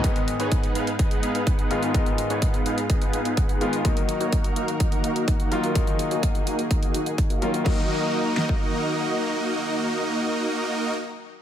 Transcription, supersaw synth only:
\new Staff \with { instrumentName = "Supersaw synth" } { \time 4/4 \key ees \minor \tempo 4 = 126 <ces' ees' aes' ces''>16 r8 <ces' ees' aes' ces'' des''>16 <ces' ees' ces'' ges''>8 <ces' ees' aes' ces'' f''>16 r16 <ces' ees' aes' ces'' ees''>16 <ces' ees' aes' ces'' ges''>16 <ces' ees' aes' ces'' f''>16 <ces' ees' aes' ces'' f''>16 r8 <ces' ees' aes' ces'' f''>8 | <ces' ees' aes' ces'' ees''>16 r8 <ces' ees' aes' ces'' des''>16 <ces' ees' aes' ces''>8 <ces' ees' aes' ces'' f''>16 r16 <ces' ees' aes' ces'' ees''>16 <ces' ees' aes' ces'' ges''>16 <ces' ees' aes' ces'' f''>16 <ces' ees' aes' ces'' f''>16 <ces' ees' aes' ces'' ges''>8 <ces' ees' aes' ces'' f''>8 | <bes ees' ges' bes' ees''>16 r8 <bes ees' ges' bes' des''>16 <bes bes'>8 <bes ees' ges' bes' f''>16 r16 <bes ees' ges' bes' ees''>16 <bes ees' ges' bes' ges''>16 <bes ees' ges' bes' f''>16 <bes ees' ges' bes' f''>16 <bes ees' ges' bes' ges''>8 <bes ees' ges' bes' f''>8 | <bes ees' bes'>16 r8 <bes ees' ges' bes' des''>16 r8 <bes ees' ges' bes' f''>16 r16 <bes ees' ges' bes'>16 <bes ees' ges' bes' ges''>16 <bes ees' ges' bes' ges''>16 r8 <bes ees' ges' bes' f''>16 <bes ees' ges' bes' des''>16 <bes ees' ges' bes' f''>16 |
<bes ees' ges' bes' ees''>1~ | <bes ees' ges' bes' ees''>1 | }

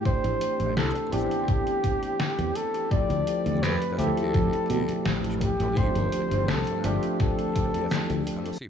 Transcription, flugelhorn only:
\new Staff \with { instrumentName = "Flugelhorn" } { \time 4/4 \key a \minor \tempo 4 = 84 c''4 a'8 g'2 a'8 | d''4 b'8 a'4. r8 g'8 | c''4 a'8 g'8 a'4. r8 | }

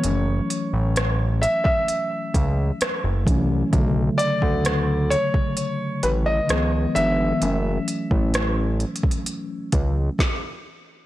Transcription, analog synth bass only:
\new Staff \with { instrumentName = "Analog synth bass" } { \clef bass \time 4/4 \key fis \phrygian \tempo 4 = 65 fis,,8 r16 a,,4 r8. cis,8 r16 fis,,16 c,8 | b,,8 r16 d,4 r8. a,,8 cis,8 g,,8 | fis,,8 r16 a,,4 r8. cis,8 r4 | }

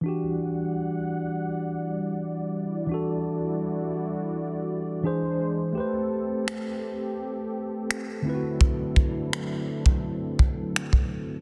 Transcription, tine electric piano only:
\new Staff \with { instrumentName = "Tine electric piano" } { \time 4/4 \key e \minor \tempo 4 = 84 <e d' fis' g'>1 | <e d' fis' a'>2. <e d' gis' c''>4 | <a g' b' c''>2.~ <a g' b' c''>8 <d a c' e' f' fis' b'>8~ | <d a c' e' f' fis' b'>2.~ <d a c' e' f' fis' b'>8 r8 | }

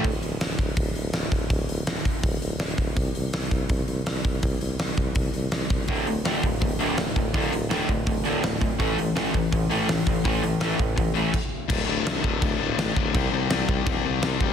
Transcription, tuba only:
\new Staff \with { instrumentName = "Tuba" } { \clef bass \time 4/4 \key a \mixolydian \tempo 4 = 165 d,,8 d,,8 d,,8 d,,8 d,,8 d,,8 d,,8 d,,8 | d,,8 d,,8 d,,8 r8 d,,8 d,,8 d,,8 d,,8 | c,8 c,8 c,8 c,8 c,8 c,8 c,8 c,8 | c,8 c,8 c,8 c,8 c,8 c,8 c,8 c,8 |
d,,8 d,,8 d,,8 d,,8 d,,8 d,,8 d,,8 d,,8 | d,,8 d,,8 d,,8 d,,8 d,,8 d,,8 d,,8 r8 | a,,8 a,,8 a,,8 a,,8 a,,8 a,,8 a,,8 a,,8 | a,,8 a,,8 a,,8 a,,8 a,,8 a,,8 r4 |
\key c \lydian d,,8 d,,8 c,8 d,,8 d,,8 d,,8 a,,8 d,,8 | c,8 c,8 c,8 c,8 e,,8 c,8 c,8 fis,,8 | }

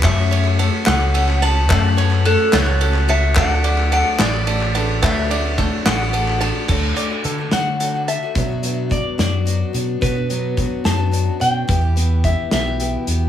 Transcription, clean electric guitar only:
\new Staff \with { instrumentName = "Clean electric guitar" } { \time 6/8 \key b \minor \tempo 4. = 72 e''4 r8 fis''4 a''8 | a''4 a'8 cis''4 e''8 | fis''4 fis''8 d''4. | e''4 r8 fis''4 r8 |
r4. fis''4 e''8~ | e''4 d''8 d''4 r8 | b'4. a''4 g''8~ | g''4 e''8 e''4 r8 | }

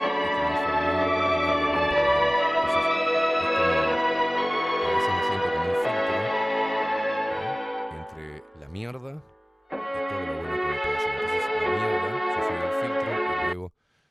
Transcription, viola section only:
\new Staff \with { instrumentName = "Viola section" } { \time 4/4 \key fis \phrygian \tempo 4 = 124 << { d''4 e''2 d''4~ | d''4 e''2 cis''4 | b'4 a'4 g'4 b'4 | cis''4 a'4 cis''4 b'4 |
r1 | a'1~ | a'1 | } \\ { r1 | r1 | r1 | r1 |
r1 | a8 a8 a8 a8 r8 a8 a8 a8 | a8 a8 a8 a8 r8 a8 a8 a8 | } >> }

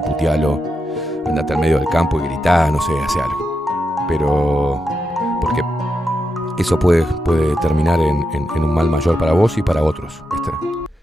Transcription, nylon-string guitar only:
\new Staff \with { instrumentName = "Nylon-string guitar" } { \time 3/4 \key des \mixolydian \tempo 4 = 100 ees8 bes8 ges'8 bes'8 bes8 bes'8 | des8 aes4. f'8 aes'8 | ges,8 des4. f8 bes8 | b,8 fis4. dis'8 fis'8 |
bes,8 f4. d'8 f'8 | des8 aes4. des'8 f'8 | }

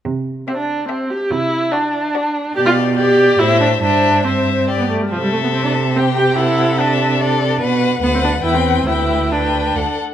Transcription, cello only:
\new Staff \with { instrumentName = "Cello" } { \clef bass \time 3/4 \key c \major \tempo 4 = 143 c4 r2 | c4 r2 | b,2 a,4 | g,2~ g,8 r8 |
c2.~ | c2. | \key g \major b,4 d,4 e,4 | d,2 d,8 r8 | }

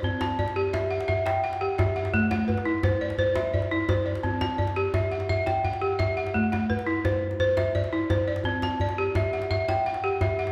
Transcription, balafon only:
\new Staff \with { instrumentName = "Balafon" } { \time 12/8 \key c \lydian \tempo 4. = 114 << { <c'' d''>8 a''8 d''4 e''8 fis''4 g''8 fis''4 e''8 fis''8~ | fis''8 fis''8 b'4 c''8 d''4 e''8 d''4 c''8 d''8~ | d''8 a''8 d''4 e''8 fis''4 g''8 fis''4 e''8 fis''8~ | fis''8 fis''8 b'4 c''4. e''8 d''4 c''8 d''8~ |
d''8 a''8 d''4 e''8 fis''4 g''8 fis''4 e''8 fis''8 | } \\ { c'4 r8 g'4 r8 e''4 r8 g'4 r8 | a4 r8 e'4 r8 c''4 r8 e'4 r8 | c'4 r8 g'4 r8 e''4 r8 g'4 r8 | a4 r8 e'4 r8 c''4 r8 e'4 r8 |
c'4 r8 g'4 r8 e''4 r8 g'4 r8 | } >> }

